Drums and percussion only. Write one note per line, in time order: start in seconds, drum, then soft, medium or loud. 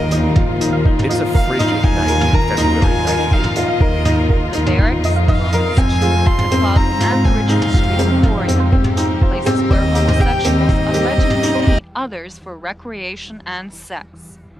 0.11 closed hi-hat medium
0.36 kick loud
0.36 mid tom medium
0.61 closed hi-hat medium
0.85 kick loud
0.99 mid tom medium
1.10 closed hi-hat medium
1.35 kick loud
1.59 closed hi-hat medium
1.59 mid tom medium
1.84 kick loud
2.08 closed hi-hat medium
2.21 mid tom medium
2.33 kick loud
2.57 closed hi-hat medium
2.82 kick loud
2.82 mid tom medium
3.07 closed hi-hat medium
3.31 kick loud
3.44 mid tom medium
3.56 closed hi-hat medium
3.81 kick loud
4.05 closed hi-hat medium
4.05 mid tom medium
4.30 kick loud
4.53 closed hi-hat medium
4.66 mid tom medium
4.79 kick loud
5.04 closed hi-hat medium
5.28 kick loud
5.28 mid tom medium
5.52 closed hi-hat medium
5.77 kick loud
5.77 mid tom medium
6.01 closed hi-hat medium
6.27 kick loud
6.39 mid tom medium
6.51 closed hi-hat medium
6.76 kick loud
7.00 closed hi-hat medium
7.00 mid tom medium
7.25 kick loud
7.49 closed hi-hat medium
7.62 mid tom medium
7.74 kick loud
7.99 closed hi-hat medium
8.23 kick loud
8.23 mid tom medium
8.48 closed hi-hat medium
8.72 kick loud
8.84 mid tom medium
8.97 closed hi-hat medium
9.21 kick medium
9.46 closed hi-hat medium
9.46 mid tom medium
9.71 kick loud
9.95 closed hi-hat medium
10.08 mid tom medium
10.20 kick loud
10.44 closed hi-hat medium
10.69 kick loud
10.69 mid tom medium
10.94 closed hi-hat medium
11.18 kick medium
11.30 mid tom medium
11.43 closed hi-hat medium
11.67 kick loud